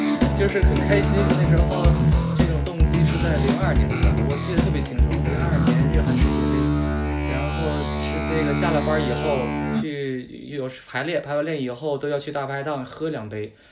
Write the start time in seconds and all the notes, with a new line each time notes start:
Already playing: D3 A3 D4 E4 F#4
0.21 C#2, muted distorted electric guitar stroke, snare, ride
0.36 snare
0.49 ride
0.62 D2, kick
0.76 muted distorted electric guitar stroke, ride
0.90 D3 A3 D4
1.03 D2, ride
1.17 D3 A3 D4, snare
1.30 snare, ride
1.44 D2, muted distorted electric guitar stroke
1.57 kick, ride
1.71 D3 A3 D4
1.84 D2, kick, ride
1.99 muted distorted electric guitar stroke
2.12 E2 B2 E3, kick, ride
2.39 C#2, muted distorted electric guitar stroke, snare, ride
2.53 snare
2.66 ride
2.80 D2, kick
2.94 muted distorted electric guitar stroke, ride
3.08 E2 B2 E3
3.20 D2, ride
3.35 E2 B2 E3
3.48 snare, ride
3.62 D2, muted distorted electric guitar stroke
3.75 kick, ride
3.90 E2 B2 E3
4.03 D2, kick, ride
4.17 muted distorted electric guitar stroke
4.30 E2 B2 E3, ride
4.57 C#2, muted distorted electric guitar stroke, snare, ride
4.85 ride
4.99 D2, kick
5.11 muted distorted electric guitar stroke, ride
5.25 E2 B2 E3
5.39 D2, ride
5.53 E2 B2 E3
5.67 snare, ride
5.79 D2, muted distorted electric guitar stroke
5.94 kick, ride
6.06 E2 B2 E3
6.20 D2 D3 A3, kick, ride
6.24 D4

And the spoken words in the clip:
就是很开心。那时候这种动机是在零二年的时候，我记得特别清楚。零二年日韩世界杯，然后是这个下了班以后去有排练，排完练以后都要去大排档喝两杯，